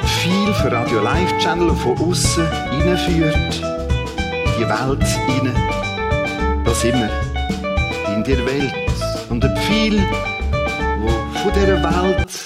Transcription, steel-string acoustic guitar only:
0.04 A2
0.31 E3
0.59 D4
0.87 A3
1.14 G2 G3 A3 D4
1.41 G3
1.70 D4
1.96 A3
2.25 D3
2.51 F#3
2.79 D4
3.07 C#4
3.35 E3 E4 G4, muted steel-string acoustic guitar stroke
3.63 B3
3.91 G4
4.18 E4
4.45 A2 E3 A3 D4 A4
4.73 E3
5.01 B2
5.28 A2
5.55 G2
5.84 G3
6.13 D4
6.40 A3
6.67 D3
7.22 C#3
7.51 D3
7.77 E3
8.06 B3
8.33 F#3
8.59 G3
8.88 A2
9.16 muted steel-string acoustic guitar stroke
9.45 D4
9.73 A3
9.99 G2
10.26 G3
10.56 D4
10.83 A3
11.09 D3
11.36 F#3
11.65 D4
11.92 C#4
12.17 E3 B3 E4 G4

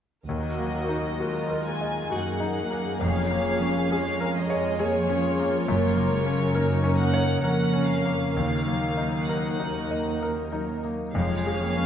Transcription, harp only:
0.28 D#3
0.59 F#3
0.90 D#4
1.21 A#4
1.50 F#4
1.81 A#4
2.11 D#4
2.42 F#3
2.72 D#4
3.02 F2
3.31 F3
3.60 G#3
3.91 C#4
4.20 A#4
4.50 C#4
4.79 G#3
5.08 F3
5.37 G#3
5.96 C#3
6.26 A#3
6.55 C#4
6.85 A#4
7.14 C#4
7.75 C#3
8.35 D#3
8.66 F#3
8.97 D#4
9.29 A#4
9.58 F#4
9.90 A#4
10.21 D#4
10.52 F#3
10.83 D#4
11.15 F2
11.46 F3
11.77 G#3

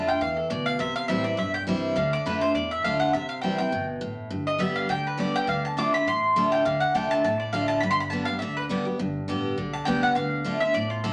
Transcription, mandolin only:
0.08 G5
0.21 F5
0.37 A4
0.50 D5
0.66 F5
0.80 E5
0.96 F5
1.08 E5
1.24 D5
1.39 E5
1.54 G5
1.96 F5
2.13 D5
2.26 B4
2.41 C5
2.55 D5
2.71 E5
2.84 F5
3.00 F#5
3.13 E5
3.29 F5
3.42 G5
3.58 G5
4.47 D#5
4.60 E5
4.76 F5
4.90 G5
5.07 B4
5.20 D5
5.36 G5
5.49 F5
5.65 A5
5.79 D6
5.94 B5
6.08 C6
6.52 G5
6.65 F5
6.80 F#5
6.95 G5
7.11 A5
7.25 A5
7.40 D5
7.53 F5
7.68 A5
7.80 B5
7.91 C6
8.00 B5
8.10 A5
8.25 F5
8.39 E5
8.57 B4
9.73 A5
9.85 G5
10.03 F#5
10.15 F5
10.60 E5
10.74 D5
10.90 F4
11.04 A4

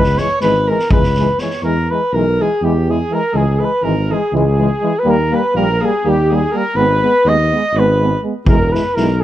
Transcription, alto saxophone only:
Already playing: B4
0.19 C#5
0.43 B4
0.68 A#4
0.92 B4
1.40 C#5
1.65 A#4
1.91 B4
2.13 A#4
2.42 G#4
2.65 G4
2.90 G#4
3.13 A#4
3.33 G#4
3.60 B4
3.84 A#4
4.12 G#4
4.36 G#4
5.00 B4
5.09 A#4
5.33 B4
5.56 A#4
5.81 G#4
6.05 G4
6.30 G#4
6.52 A#4
6.76 B4
7.27 D#5
7.77 B4
8.48 A#4
8.76 B4
8.97 A#4

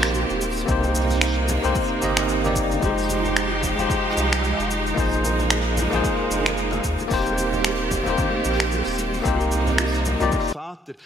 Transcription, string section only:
Already playing: D#3 C4 G4
0.68 C3 A#3 D#4
2.83 F3 G#3 G4
4.96 G#3 A#3
7.11 D#3 C4 G4
9.24 C3 A#3 D#4
10.32 D#3 F4 G4

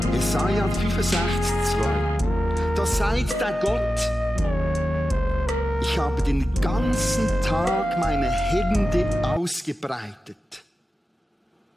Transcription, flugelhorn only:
0.04 G#3
1.13 G#4
2.21 A#4
3.30 D#5
4.38 C#5
5.11 C5
5.47 A#4
6.56 C5
7.65 F5
8.75 D#5

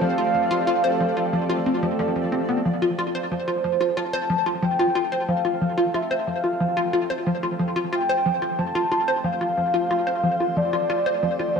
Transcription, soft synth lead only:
0.01 F5
3.31 C5
3.97 A5
4.63 G5
5.29 F5
5.95 E5
6.28 F5
7.93 G5
8.59 A5
9.25 F5
10.57 D5
11.56 C5

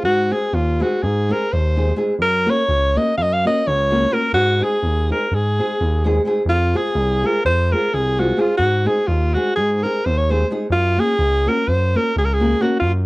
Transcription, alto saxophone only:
0.05 F#4
0.32 G#4
0.54 F4
0.82 F#4
1.03 G#4
1.32 A#4
1.53 C5
2.22 A#4
2.50 C#5
2.97 D#5
3.17 F5
3.22 D#5
3.33 F5
3.47 D#5
3.67 C#5
4.13 A#4
4.34 F#4
4.63 G#4
5.11 A#4
5.34 G#4
6.49 F4
6.77 G#4
7.26 A#4
7.45 C5
7.72 A#4
7.94 G#4
8.19 F#4
8.40 F4
8.57 F#4
8.87 G#4
9.07 F4
9.33 F#4
9.55 G#4
9.83 A#4
10.05 C5
10.17 C#5
10.30 C5
10.72 F4
11.00 G#4
11.48 A#4
11.68 C5
11.96 A#4
12.18 G#4
12.25 A#4
12.33 G#4
12.61 F#4
12.79 F4

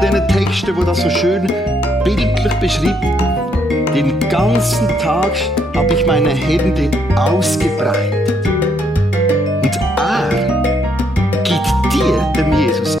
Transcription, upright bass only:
Already playing: C2
0.29 G2
0.63 G2
0.81 F2
1.66 C2
2.18 G#1
3.03 C#2
3.37 C#2
3.54 D#2
4.38 A#1
4.90 D2
5.75 G1
6.08 B1
6.25 C2
7.10 G2
7.61 G#2
8.45 D#2
8.96 G2
9.81 D2
10.32 C2
11.16 G2
11.67 C2
12.52 G2

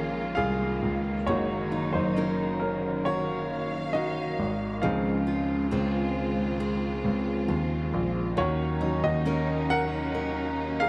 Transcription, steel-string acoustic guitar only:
Already playing: A#3 C#4 F4 G#4
0.37 F4
1.27 F#3
1.72 D#4
2.16 C#4 D#4 A#4
3.06 A#4
3.94 D#4
4.83 C#3
5.27 F4
5.71 C4 F4 G#4
6.60 G#4
7.48 F4
8.37 D#3
8.81 D#4
9.26 C#4 D#4 A#4
10.14 A#4

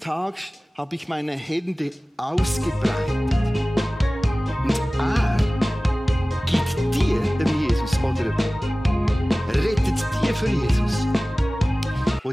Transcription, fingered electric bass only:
2.38 G#1
2.72 G#1
3.07 C2
3.31 A#1
3.54 G#1
4.23 G#1
4.58 C2
4.92 C2
5.16 A#1
5.39 G#1
6.08 F1
6.43 F1
6.78 A#1
7.01 G#1
7.24 F#1
7.93 F1
8.27 G#1
8.62 G#1
8.85 F#1
9.08 F1
9.77 G#1
10.12 G#1
10.46 C2
10.69 A#1
10.92 G#1
11.61 G#1
11.96 C2
12.07 C2

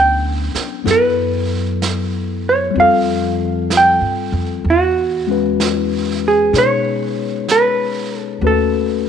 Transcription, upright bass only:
Already playing: D2
0.54 muted upright bass stroke
0.85 F#2
2.75 F2
4.01 G2
4.32 F2
4.64 E2
6.53 B2
8.41 D#2

